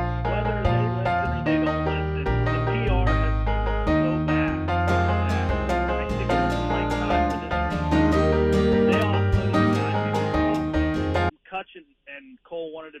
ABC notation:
X:1
M:4/4
L:1/8
Q:1/4=148
K:Eb
V:1 name="Grand piano"
[F,Ff] [A,AB] [A,AB] [F,Ff]2 [F,Ff]2 [E,Ee] | [E,Ee] [G,GB]2 [G,GB] [E,Ee] [G,GB]2 [E,Ee]- | [E,Ee] [A,AB] [A,AB] [E,Ee]2 [E,Ee]2 [F,Ff] | [F,Ff] [A,Ac]2 [A,Ac] [F,Ff] [A,Ac]2 [F,Ff]- |
[F,Ff] [A,AB] [A,AB] [F,Ff]2 [F,Ff]2 [E,Ee] | [E,Ee] [G,GB]2 [G,GB] [E,Ee] [G,GB]2 [E,Ee]- | [E,Ee] [A,AB] [A,AB] [E,Ee]2 [E,Ee]2 [F,Ff] |]
V:2 name="Steel-string acoustic guitar"
z8 | z8 | z8 | [C,E,A,CF]2 [C,E,A,CF]2 z2 [E,A,CF] [E,A,CF] |
[F,A,DF]2 [F,A,DF]2 z2 [F,A,DF] [A,DF] | [E,G,B,EG]2 [E,G,B,EG]2 z2 [G,B,EG] [G,B,EG] | [E,A,CA]2 [E,A,CA]2 z2 [E,A,CA] [A,CA] |]
V:3 name="Upright bass" clef=bass
B,,,3 B,,2 F,, E,,2- | E,,3 B,,,3 A,,,2- | A,,,3 E,,3 F,,2- | F,,3 C,,3 B,,,2- |
B,,,3 D,,2 D,, E,,2- | E,,3 G,,3 A,,2- | A,,3 E,,2 E,, F,,2 |]